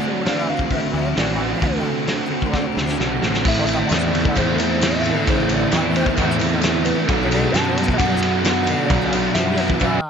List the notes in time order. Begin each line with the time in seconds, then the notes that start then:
Already playing: D3 A3 C4 F#4
0.01 A3 D4 D5
0.25 D3 A3 C4 D4 F#4 D5, snare, open hi-hat
0.47 A3 D4 F5
0.59 kick
0.71 E5, kick, open hi-hat
0.94 D2
1.15 A1 D3 A3 C4 D4 F#4 D5, snare, open hi-hat
1.37 C4 D4 F#4
1.41 A3
1.61 D2 D3 A3 C4 D4 F#4 A4, kick, open hi-hat
1.83 A3 D4
2.07 D3 A3 C4 D4 F#4, snare, open hi-hat
2.29 A3 D4
2.42 kick
2.54 kick, snare
2.77 D2, snare
2.88 snare
2.99 B1 D3 A3 C4 D4 F#4, snare
3.20 A1 C4 D4 F#4, snare
3.25 A3
3.34 snare
3.44 A1 A2 E3 A3 C4 E4, kick, crash, tambourine
3.48 E5
3.65 E3 A3, ride, tambourine
3.89 E2 A2 E3 A3 C4 E4, snare, ride, tambourine
3.93 D5
4.12 E3 A3, ride, tambourine
4.25 kick
4.35 E2 A2 E3 A3 C4 E4 C5, kick, ride, tambourine
4.58 E3 A3 C4 E4, ride, tambourine
4.80 A2 E3 A3 C4 E4, snare, ride, tambourine
4.84 E5
5.02 E3 A3, ride, tambourine
5.25 A1 A2 E3 A3 C4 E4, kick, ride, tambourine
5.29 C5
5.49 E3 A3, ride, tambourine
5.53 D5
5.70 E2 A2 E3 A3 C4 E4, snare, ride, tambourine
5.93 E3 A3 C5, ride, tambourine
6.06 kick
6.17 E2 A2 E3 A3 C4 E4, kick, ride, tambourine
6.39 E3 A3 C4 E4, ride, tambourine
6.61 A2 E3 A3 C4 E4, snare, ride, tambourine
6.83 E3 A3 B4, ride, tambourine
7.07 B1 B2 F#3 B3 D4 F#4 A4, kick, ride, tambourine
7.30 F#3 B3, ride, tambourine
7.52 F#2 B2 F#3 B3 D4 F#4 A5, ride, tambourine
7.56 snare
7.75 F#3 B3, ride, tambourine
7.88 kick
7.98 F#2 B2 F#3 B3 D4 F#4 F#5, kick, ride, tambourine
8.20 F#3 B3 D4 F#4, ride
8.41 B2 F#3 B3 D4 F#4 F#5, ride, tambourine
8.46 snare
8.66 F#3 B3, ride, tambourine
8.87 B1 B2 F#3 B3 D5, kick, ride
8.91 D4 F#4, tambourine
9.12 F#3 B3, ride, tambourine
9.34 F#2 B2 F#3 B3 D4 F#4 E5, snare, ride, tambourine
9.57 F#3 B3, ride
9.70 kick
9.80 F#2 B2 F#3 B3 D4 F#4 D5, kick, ride, tambourine